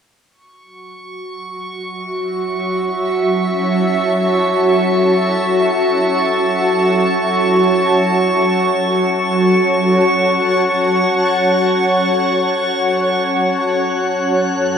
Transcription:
0.31 ambient pad F#4, synth texture C#6
1.31 ambient pad E5
1.51 ambient pad C#5
2.23 ambient pad A5
8.10 ambient pad F#5
13.32 ambient pad F#3
13.36 synth texture F#6
13.82 ambient pad A4

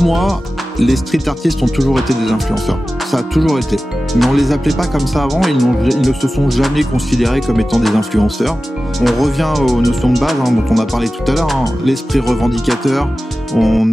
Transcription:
Already playing: analog synth bass F1, analog synth pad F#3 D#4 A#4, marimba A#4, singing bowl C6
0.15 marimba F4, djembe slap, djembe bass, low conga, shaker
0.28 kick, djembe tone, shaker
0.45 analog synth bass F1, marimba D#4, djembe slap, djembe tone, shaker
0.59 clap, shaker
0.75 marimba D#4, djembe bass, shaker
0.89 analog synth bass C2, marimba C4, low conga, shaker
1.06 shaker
1.19 analog synth bass F1, marimba A#4, kick, shaker
1.37 shaker
1.49 analog synth bass F1, marimba D#4, djembe tone, shaker
1.66 marimba A#4, shaker
1.81 shaker
1.96 analog synth bass C2, marimba F4, kick, clap, djembe slap, low conga, shaker
2.10 marimba F5, shaker
2.27 marimba D#4, djembe tone, shaker
2.40 analog synth bass F1, duduk A4, singing bowl F5, kick, open hi-hat, shaker
2.57 marimba F4, open hi-hat, shaker
2.71 kick, low conga
2.87 analog synth bass F1, marimba D#4, duduk F4, shaker
3.01 clap, open hi-hat, shaker
3.17 marimba D#4, open hi-hat, shaker
3.22 analog synth pad A4
3.31 analog synth bass C2, marimba C4
3.48 duduk D#4, shaker
3.61 analog synth bass F1, marimba A4, kick, open hi-hat, shaker
3.78 open hi-hat, shaker
3.91 analog synth bass F1, marimba C5
4.08 marimba A4, open hi-hat, shaker
4.22 clap, open hi-hat, shaker
4.39 analog synth bass F1, marimba F4, kick, open hi-hat, shaker
4.54 duduk C#4
4.69 marimba D#4, low conga, shaker
4.83 analog synth bass F1, duduk C4, open hi-hat, shaker
4.99 marimba D#4, open hi-hat, shaker
5.13 marimba C4, duduk C#4, kick, low conga
5.30 analog synth bass F1, shaker
5.43 marimba A4, clap, open hi-hat, shaker
5.60 open hi-hat, shaker
5.73 analog synth bass C2, marimba C5
5.90 marimba A4, shaker
6.04 analog synth bass F1, kick, open hi-hat, shaker
6.20 marimba F4, open hi-hat, shaker
6.34 analog synth bass F1
6.51 marimba D#4, open hi-hat, shaker
6.64 clap, open hi-hat, shaker
6.81 analog synth bass F1, marimba D#4, open hi-hat, low conga, shaker
6.94 marimba C4, low conga
7.12 shaker
7.25 analog synth bass F1, duduk F#4, marimba A#4, kick, open hi-hat, shaker
7.42 open hi-hat, shaker
7.55 marimba C5, kick, low conga
7.72 analog synth bass F1, duduk F4, marimba A#4, shaker
7.83 analog synth pad A#4, clap, open hi-hat, shaker
8.02 marimba F4, open hi-hat, shaker
8.16 analog synth bass C2
8.32 duduk D#4, marimba D#4, shaker
8.46 analog synth bass F1, duduk C#4, kick, open hi-hat, shaker
8.63 marimba D#4, open hi-hat, shaker
8.76 analog synth bass F1, marimba C4
8.94 open hi-hat, shaker
9.07 marimba A#4, clap, open hi-hat, shaker
9.24 analog synth bass F1, kick, open hi-hat, shaker
9.37 marimba C5
9.54 marimba A#4, low conga, shaker
9.68 analog synth bass F1, duduk C#4, open hi-hat, shaker
9.84 marimba F4, open hi-hat, shaker
9.98 kick, low conga
10.15 analog synth bass F1, marimba D#4, shaker
10.28 clap, open hi-hat, shaker
10.45 marimba D#4, open hi-hat, shaker
10.58 analog synth bass C2, marimba C4
10.77 shaker
10.88 analog synth bass F1, duduk F#4, marimba A#4, kick, open hi-hat, shaker
11.06 open hi-hat, shaker
11.19 analog synth bass F1, marimba C5
11.35 marimba A#4, open hi-hat, shaker
11.50 clap, open hi-hat, shaker
11.66 analog synth bass C2, marimba F4, open hi-hat, low conga, shaker
11.80 low conga
11.96 marimba D#4, shaker
12.10 analog synth bass F1, analog synth pad F3, duduk A4, kick, open hi-hat, shaker
12.27 marimba F4, open hi-hat, shaker
12.40 kick, low conga
12.56 analog synth bass F1, marimba D#4, duduk F4, shaker
12.71 clap, open hi-hat, shaker
12.87 marimba D#4, analog synth pad A4, open hi-hat, shaker
13.01 analog synth bass C2, marimba C4
13.17 duduk D#4, shaker
13.31 analog synth bass F1, marimba A4, kick, open hi-hat, shaker
13.48 open hi-hat, shaker
13.61 analog synth bass F1, marimba C5

